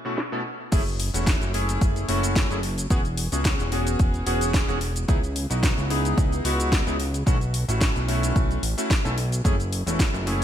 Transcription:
0.05 B2 A3 C#4 E4 F#4
0.18 snare
0.32 B2 A3 C#4 E4 A4
0.72 F#1 A3 C#4 E4 G#4, kick, closed hi-hat, crash, shaker
0.87 closed hi-hat, shaker
1.00 open hi-hat
1.14 E1 A3 C#4 E4 F#4, closed hi-hat, shaker
1.27 kick, snare, closed hi-hat, shaker
1.42 F#1, closed hi-hat, shaker
1.54 A3 C#4 E4 G#4, open hi-hat
1.69 closed hi-hat, shaker
1.81 F#1, kick, closed hi-hat, shaker
1.96 closed hi-hat, shaker
2.08 F#1 A3 C#4 E4 F#4, open hi-hat
2.23 closed hi-hat, shaker
2.36 kick, snare, closed hi-hat, shaker
2.50 F#1 A3 C#4 E4 G#4, closed hi-hat, shaker
2.63 open hi-hat
2.78 closed hi-hat, shaker
2.90 E1 B3 C#4 F#4 G#4, kick, closed hi-hat, shaker
3.05 closed hi-hat, shaker
3.17 open hi-hat
3.32 C#2 B3 C#4 F#4 G#4, closed hi-hat, shaker
3.45 kick, snare, closed hi-hat, shaker
3.59 E1, closed hi-hat, shaker
3.72 B3 C#4 F#4 G#4, open hi-hat
3.87 closed hi-hat, shaker
3.99 E1, kick, closed hi-hat, shaker
4.14 closed hi-hat, shaker
4.26 E1 B3 C#4 F#4 G#4, open hi-hat
4.41 closed hi-hat, shaker
4.54 kick, snare, closed hi-hat, shaker
4.68 E1 B3 C#4 F#4 G#4, closed hi-hat, shaker
4.81 open hi-hat
4.96 closed hi-hat, shaker
5.08 C#2 B3 D#4 E4 G#4, kick, closed hi-hat, shaker
5.23 closed hi-hat, shaker
5.36 open hi-hat
5.50 B1 B3 D#4 E4 F#4, closed hi-hat, shaker
5.63 kick, snare, closed hi-hat, shaker
5.78 C#2, closed hi-hat, shaker
5.90 B3 D#4 E4 G#4, open hi-hat
6.05 closed hi-hat, shaker
6.18 C#2, kick, closed hi-hat, shaker
6.32 closed hi-hat, shaker
6.44 C#2 B3 D#4 E4 F#4, open hi-hat
6.60 closed hi-hat, shaker
6.72 kick, snare, closed hi-hat, shaker
6.87 C#2 B3 D#4 E4 G#4, closed hi-hat, shaker
7.00 open hi-hat
7.14 closed hi-hat, shaker
7.26 B1 A3 C#4 E4 F#4, kick, closed hi-hat, shaker
7.41 closed hi-hat, shaker
7.54 open hi-hat
7.68 A1 A3 C#4 E4 F#4, closed hi-hat, shaker
7.81 kick, snare, closed hi-hat, shaker
7.96 B1, closed hi-hat, shaker
8.08 A3 C#4 E4 F#4, open hi-hat
8.23 closed hi-hat, shaker
8.36 B1, kick, closed hi-hat, shaker
8.51 closed hi-hat, shaker
8.63 A1, open hi-hat
8.77 A3 C#4 E4 F#4, closed hi-hat, shaker
8.90 kick, snare, closed hi-hat, shaker
9.04 B1 A3 C#4 E4 A4, closed hi-hat, shaker
9.18 open hi-hat
9.32 closed hi-hat, shaker
9.44 F#1 A3 C#4 E4 G#4, kick, closed hi-hat, shaker
9.60 closed hi-hat, shaker
9.73 open hi-hat
9.86 E1 A3 C#4 E4 F#4, closed hi-hat, shaker
9.99 kick, snare, closed hi-hat, shaker
10.14 F#1, closed hi-hat, shaker
10.26 A3 C#4 E4 G#4, open hi-hat

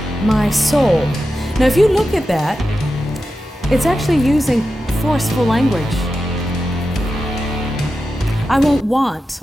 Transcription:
Already playing: F1 F2
0.30 D1 D2, kick, ride
0.73 ride
1.13 D1 D2, ride
1.56 A1 A2, kick, ride
1.76 D1 D2
1.97 snare, ride
2.39 ride
2.60 G#1 G#2, kick
2.80 D1 D2, ride
3.22 ride
3.64 D1 D2, kick, ride
4.05 D1 D2, ride
4.47 D1 D2, ride
4.88 A1 A2, kick, ride
5.30 snare, ride
5.72 ride
5.93 F1 F2, kick
6.14 ride
6.36 snare
6.55 ride
6.96 D1 D2, kick, ride
7.37 ride
7.79 D1 D2, ride
8.20 A1 A2, kick, ride
8.41 D1 D2
8.62 snare, ride

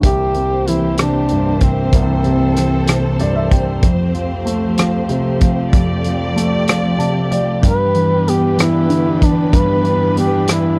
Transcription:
0.03 C2 E3 A#3 C4 G4 C5, kick, closed hi-hat
0.34 C3, closed hi-hat
0.67 E3 E4, closed hi-hat
0.97 C3 D4, cross-stick, closed hi-hat
1.28 G2, closed hi-hat
1.60 C3 C4, kick, closed hi-hat
1.92 C2 C4 A4, kick, closed hi-hat
2.24 C3, closed hi-hat
2.56 E3, cross-stick, closed hi-hat
2.87 C3, cross-stick, closed hi-hat
3.19 G2 D5, closed hi-hat
3.36 E5
3.51 C3 G5, kick, closed hi-hat
3.82 F2 F3 A3 G4, kick, closed hi-hat
4.14 F3, closed hi-hat
4.45 A3, closed hi-hat
4.77 F3, cross-stick, closed hi-hat
5.09 C3, closed hi-hat
5.41 F3, kick, closed hi-hat
5.72 F2 D5, kick, closed hi-hat
6.04 F3, closed hi-hat
6.36 A3, closed hi-hat
6.67 F3, cross-stick, closed hi-hat
6.98 C3 A5, closed hi-hat
7.31 F3 D5, closed hi-hat
7.63 G2 E3 B3 D4 B4, kick, closed hi-hat
7.94 E3, closed hi-hat
8.28 B3 G4, closed hi-hat
8.57 E3 E4, cross-stick, closed hi-hat
8.89 D3, closed hi-hat
9.21 E3 D4, kick, closed hi-hat
9.53 G2 B4, kick, closed hi-hat
9.83 E3, closed hi-hat
10.16 B3 G4, closed hi-hat
10.47 E3 E4, cross-stick, closed hi-hat

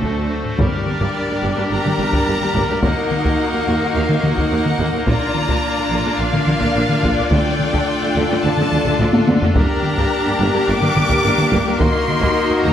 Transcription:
Already playing: D2 D3 F#3 A3 C4 F#4 A4 C5
0.02 taiko
0.45 taiko low-mid
0.58 G1 G2 G3 A#3 D4 G4 A#4 D5, taiko
0.87 taiko mid
1.01 G2 G3, taiko
1.29 G2 G3
1.43 G1 G2 G3
1.56 G2 G3
1.70 G1 G2 G3 A#5
1.84 G2 G3, taiko mid
1.98 G1 G2 G3, taiko mid
2.12 G2 G3, taiko
2.27 G1 G2 G3
2.41 G2 G3, taiko mid
2.55 G1 G2 G3, taiko
2.69 G2 G3
2.82 D#2 A#3 D#4 F#4 D#5 F#5, taiko
3.11 taiko mid
3.24 D#2 A#3, taiko
3.53 D#2 A#3
3.67 D#2 A#3
3.81 D#2 A#3
3.95 D#2 A#3 F5
4.09 D#2 A#3, taiko mid
4.23 D#2 A#3 F#5, taiko mid
4.37 D#2 A#3, taiko
4.51 D#2 A#3
4.65 D#2, taiko mid
4.69 A#3
4.79 D#2 A#3, taiko
4.93 D#2 A#3
5.06 A#1 A#2 A#3 D4 F4 A#4 D5 A#5, taiko
5.35 taiko mid
5.49 A#2 A#3, taiko
5.77 A#2 A#3
5.90 A#1 A#2 A#3
6.05 A#2 A#3
6.19 A#1 A#2 A#3 F5
6.33 A#2 A#3, taiko mid
6.47 A#1 A#2 A#3, taiko mid
6.61 A#2 A#3, taiko
6.75 A#1 A#2 A#3
6.89 A#2 A#3, taiko mid
7.03 A#1 A#2 A#3, taiko
7.17 A#2 A#3
7.31 D2 D3 A3 D4 F4 A4 G5, taiko
7.59 taiko mid
7.74 D3 A3, taiko
8.01 D3 A3
8.16 D2 D3 A3
8.30 D3 A3
8.44 D2 D3 A3 A5
8.58 D3 A3, taiko mid
8.71 D2 D3 A3, taiko mid
8.86 D3 A3, taiko
8.99 D2 D3 A3, taiko low-mid
9.13 D3 A3, taiko high
9.27 D2 D3 A3, taiko high
9.42 D3 A3, taiko low
9.55 G1 G2 A#3 D4 G4 A#4 D5 A#5, taiko
9.84 taiko mid
9.98 G2 A#3, taiko
10.26 G2 A#3
10.40 G1 G2 A#3
10.54 G2 A#3
10.67 G1 G2 A#3 D6
10.82 G2 A#3, taiko mid
10.95 G1 G2 A#3, taiko mid
11.10 G2 A#3, taiko
11.24 G1 G2 A#3
11.38 G2 A#3, taiko mid
11.51 G1 G2 A#3, taiko
11.65 G2 A#3
11.79 D#2 A#3 D#4 F#4 D#5 C6, taiko
12.08 taiko mid
12.21 D#2 A#3, taiko
12.50 D#2 A#3
12.63 D#2 A#3 A#5

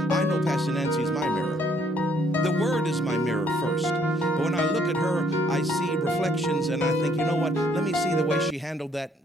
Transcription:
Already playing: F#3 A#3 B3 C#4
0.09 D#3 D#4 C#5
0.28 A#3 D#4 F#4
0.47 C#4 D#4 B4 A#5
0.66 C#4 D#4
0.84 B3 D#4 A#4
1.03 D#3 D#4
1.22 C#4 D#4 F#4 A#5
1.41 F#3 D#4 B4
1.59 B3 D#4 F#4 D#5
1.78 D#3 D#4
1.96 F#3 D#4 B4 A#5
2.15 D#3 C#4
2.34 D#3 D#4 F4 D#5
2.53 F#3 F4
2.71 C#4 F4 A#4 A#5
2.90 C#4 F4
3.08 A#3 F4 F#4 A#4
3.27 D#3 D#4 F4
3.46 F4 A#5
3.64 F3 F4 A#4
3.83 A#3 F4 F5
4.01 D#3 D#4 F4
4.20 F3 F4 A#4 A#5
4.38 D#3 C#4 F4
4.56 D#3 D#4 F4 D#5
4.75 F#3 F4
4.94 C#4 F4 A#4 A#5
5.13 C#4 F4
5.31 A#3 F4 F#4 A#4
5.50 D#3 D#4 F4
5.68 F4 A#5
5.87 F3 F4 A#4
6.05 A#3 F4 F5
6.24 D#3 D#4 F4
6.43 F3 F4 A#4 A#5
6.62 D#3 C#4
6.80 D#3 D#4 F4 B4
6.99 G#3 F4
7.17 B3 F4 A#4 F5
7.36 C#4 F4
7.55 A#3 F4 G#4
7.73 D#3 D#4 F4
7.92 F4 F5
8.11 F3 F4 A#4
8.30 A#3 F4 C#5

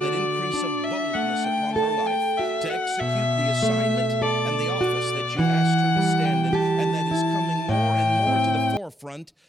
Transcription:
Already playing: D3 F#4 A4 D5
0.54 D4
0.84 E5
1.14 A3 F#5
1.44 G5
1.75 A4 A5
2.06 G5
2.38 F#4 E5
2.69 F#5
3.00 B2 E5
3.63 A3
4.22 A4 D5
4.81 F#4
5.39 E3 F#5
5.96 G3
6.25 G5
6.53 G4 A5
7.11 E4
7.69 A2 G5
8.27 C4

